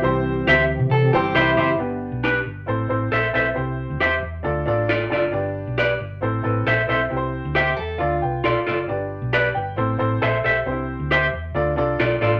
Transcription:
<<
  \new Staff \with { instrumentName = "Clean electric guitar" } { \time 4/4 \key c \major \tempo 4 = 135 r4 <g' c'' e''>8 r4. <g' c'' e''>8 <g' c'' e''>16 r16 | r4 <d' g' b'>8 r4. <a' c'' e''>8 <a' c'' e''>16 r16 | r4 <g' c'' e''>8 r4. <f' a' d''>8 <f' a' d''>16 r16 | r4 <g' b' d''>8 r4. <a' c'' e''>8 <a' c'' e''>16 r16 |
r4 <g' c'' e''>8 r4. <f' a' d''>8 <f' a' d''>16 r16 | r4 <g' b' d''>8 r4. <a' c'' e''>8 <a' c'' e''>16 r16 | r4 <g' c'' e''>8 r4. <f' a' d''>8 <f' a' d''>16 r16 | }
  \new Staff \with { instrumentName = "Clean electric guitar" } { \time 4/4 \key c \major r2 a'8 g'8 e'4 | r1 | r1 | r1 |
r4 g'8 a'8 f'4. r8 | r1 | r1 | }
  \new Staff \with { instrumentName = "Upright piano" } { \time 4/4 \key c \major << { r1 | r1 | r2. d''8 a''8 | r1 |
r2 r8 <b' g''>8 <a' f''>8 <f' d''>8~ | <f' d''>8 r8 a''8 <b' g''>4 r8 <c'' a''>8 <g' e''>8~ | <g' e''>8 r2. r8 | } \\ { <g c' e' g' c''>4 r4. <g c' e' g' c''>4 r8 | <b d' g' b'>4 r4 <c' e' a' c''>8 <c' e' a' c''>8 r8 <c' e' a' b'>8 | <c' e' g' c''>4 r4 <d' f' a' d''>8 <d' f' a' d''>8 r8 <d' f' a' d''>8 | <d' g' b' d''>4 r4 <c' e' a' c''>8 <c' e' a' b'>8 r8 <c' e' a' c''>8 |
<c' e' g' b' c''>4 r4 <d' f' a' d''>8 r4. | <d' g' b' d''>4 r4 <c' e' a' c''>8 <c' e' a' c''>8 r4 | <c' d' e' g' c''>4 r4 <d' f' a' d''>8 <d' f' a' d''>8 r8 <d' f' a' d''>8 | } >> }
  \new Staff \with { instrumentName = "Tonewheel organ" } { \time 4/4 \key c \major <e c' g'>1 | r1 | r1 | r1 |
r1 | r1 | r1 | }
  \new Staff \with { instrumentName = "Fingered electric bass" } { \clef bass \time 4/4 \key c \major c,4 d,8. c16 c8 g,,8 c,8 fis,,8 | g,,8. b,,8. g,,8 a,,8 a,,8 bes,,8 b,,8 | c,8. d,16 r8 e,8 d,8 a,,4 fis,,8 | g,,8. b,,8. g,,8 a,,8 a,,8 bes,,8 b,,8 |
c,8. d,8. e,8 d,8 c,8 b,,16 r16 fis,,8 | g,,8. b,,8. g,,8 a,,8 a,,8 bes,,8 b,,8 | c,8. d,8. e,8 d,8 c,8 b,,8 a,,8 | }
>>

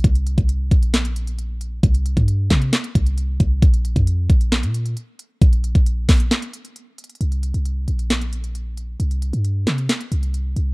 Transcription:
<<
  \new Staff \with { instrumentName = "808-style bass" } { \clef bass \time 4/4 \key bes \mixolydian \tempo 4 = 134 c,8. c,8. bes,,2~ bes,,8 | c,8. g,8. c8 r8 c,4 c,8 | bes,,8. f,8. bes,,8. bes,8. r4 | bes,,8. bes,,8. bes,,8 r2 |
c,8. c,8. bes,,2~ bes,,8 | c,8. g,8. c8 r8 c,4 c,8 | }
  \new DrumStaff \with { instrumentName = "Drums" } \drummode { \time 4/4 <hh bd>16 hh16 hh16 <hh bd>16 hh8 <hh bd>16 hh16 <hc hh sn>16 hh16 hh16 hh16 hh8 hh8 | <hh bd>16 hh16 hh16 <hh bd>16 hh8 <hc hh bd sn>16 hh16 <hc hh sn>16 hh16 <hh bd>16 hh16 hh8 <hh bd>8 | <hh bd>16 hh16 hh16 <hh bd>16 hh8 <hh bd>16 hh16 <hc hh sn>16 hh16 hh16 hh16 hh8 hh8 | <hh bd>16 hh16 hh16 <hh bd>16 hh8 <hc hh hho bd sn>16 hh16 <hc hh sn>16 hh16 hh16 hh16 hh8 hh32 hh32 hh32 hh32 |
hh16 hh16 hh16 hh16 hh8 hh16 hh16 <hc hh sn>16 hh16 hh16 hh16 hh8 hh8 | hh16 hh16 hh16 hh16 hh8 <hc hh sn>16 hh16 <hc hh sn>16 hh16 hh16 hh16 hh8 hh8 | }
>>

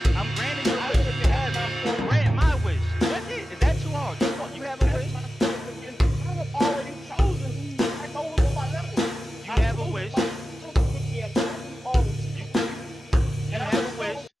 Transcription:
\new DrumStaff \with { instrumentName = "Drums" } \drummode { \time 4/4 \tempo 4 = 101 <bd cymr>8 cymr8 <cymr sn>8 <bd cymr>8 <bd cymr>8 cymr8 sn16 tommh16 toml16 tomfh16 | <hho bd>4 <hho sn>4 <hho bd>4 <hho sn>4 | <hho bd>4 <hho sn>4 <hho bd>4 <hho sn>4 | <hho bd>4 <hho sn>4 <hho bd>4 <hho sn>4 |
<hho bd>4 <hho sn>4 <hho bd>4 <hho sn>4 | <hho bd>4 <hho sn>4 <hho bd>4 <hho sn>4 | }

